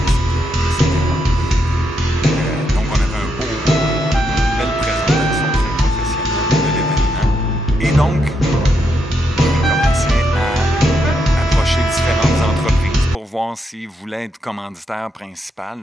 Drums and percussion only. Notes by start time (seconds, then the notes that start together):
0.07 kick, ride
0.54 ride
0.79 snare, ride
1.25 kick, ride
1.51 kick, ride
1.98 ride
2.23 snare, ride
2.69 kick, ride
2.83 snare
2.95 kick, ride
3.41 ride
3.66 snare, ride
4.12 kick, ride
4.27 snare
4.37 kick, ride
4.83 ride
5.08 snare, ride
5.54 kick, ride
5.79 kick, ride
6.25 ride
6.51 snare, ride
6.97 kick, ride
7.23 kick, high tom
7.69 kick
7.83 snare
7.95 mid tom
8.41 snare
8.53 floor tom
8.65 kick, ride
9.11 ride
9.38 snare, ride
9.83 kick, ride
9.98 snare
10.09 kick, ride
10.56 ride
10.81 snare, ride
11.26 kick, ride
11.52 kick, ride
11.97 ride
12.22 snare, ride
12.69 kick, ride
12.94 kick, ride